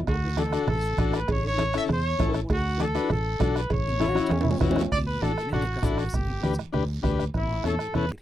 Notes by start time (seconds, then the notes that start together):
0.07 D2 F#4, bombo low, bombo rim, cowbell, long guiro
0.37 D4 F#4 A4, bombo rim, cowbell, high conga, short guiro
0.52 D4 F#4 A4, bombo rim, short guiro
0.67 A1 A4, bombo rim, cowbell, high conga, low conga, long guiro
0.97 A1 D4 F#4 A4, bombo low, bombo rim, cowbell, high conga, short guiro
1.13 B4, bombo rim, short guiro
1.28 A1 C#5, bombo low, bombo rim, cowbell, long guiro
1.47 C#5
1.58 C#4 E4 A4, bombo rim, cowbell, high conga, short guiro
1.73 C#4 E4 A4, bombo rim, short guiro
1.78 E5
1.88 E2, bombo rim, cowbell, high conga, low conga, long guiro
1.93 C#5
2.19 A1 C#4 E4 A4, bombo low, bombo rim, cowbell, high conga, low timbale, short guiro
2.34 bombo rim, short guiro
2.49 D2 F#4, bombo low, bombo rim, cowbell, long guiro
2.80 D4 F#4 A4, bombo rim, cowbell, high conga, short guiro
2.95 D4 F#4 B4, bombo rim, short guiro
3.10 A1 A4, bombo rim, cowbell, high conga, low conga, long guiro
3.39 B1 D4 F#4 A4, bombo low, bombo rim, cowbell, high conga, low timbale, short guiro
3.56 B4, bombo rim, short guiro
3.70 A1 C#5, bombo low, bombo rim, cowbell, high conga, low conga, long guiro
3.98 C#4 D#4 E4 A4, bombo rim, cowbell, high conga, short guiro
4.10 F#4
4.14 C#4 E4 F#4, bombo rim, high conga, short guiro
4.21 E4
4.29 E2 C#4, bombo rim, cowbell, high conga, high timbale, long guiro
4.41 E4, high timbale
4.45 low conga
4.51 C#4, low timbale
4.61 E2 B3 C#4 E4 F#4, bombo low, bombo rim, cowbell, low conga, low timbale, short guiro
4.71 C#4, low timbale
4.76 bombo rim, low conga, short guiro
4.81 low timbale
4.92 D2 D5, bombo low, bombo rim, high conga, long guiro
5.07 B4
5.22 A1 D4 F#4 A4, bombo rim, high conga, short guiro
5.38 bombo rim, short guiro
5.52 A1 D4 F#4 A4, bombo rim, high conga, low conga, long guiro
5.82 A1 D4 E4 F#4 A4, bombo low, bombo rim, high conga, short guiro
5.98 F#4, bombo rim, short guiro
6.13 G1 G4, bombo low, bombo rim, high conga, low conga, long guiro
6.43 D2 D4 G4 B4, bombo rim, high conga, short guiro
6.59 bombo rim, short guiro
6.73 D2 D4 G4 B4, bombo rim, high conga, low conga, long guiro
7.03 D2 D4 G4 B4, bombo low, bombo rim, high conga, low conga, short guiro
7.19 bombo rim, short guiro
7.34 A1 E4, bombo low, bombo rim, high conga, long guiro
7.64 E2 C#4 E4 A4, bombo rim, high conga, short guiro
7.79 bombo rim, short guiro
7.94 E2 C#4 E4 A4 B4, bombo rim, high conga, low conga, long guiro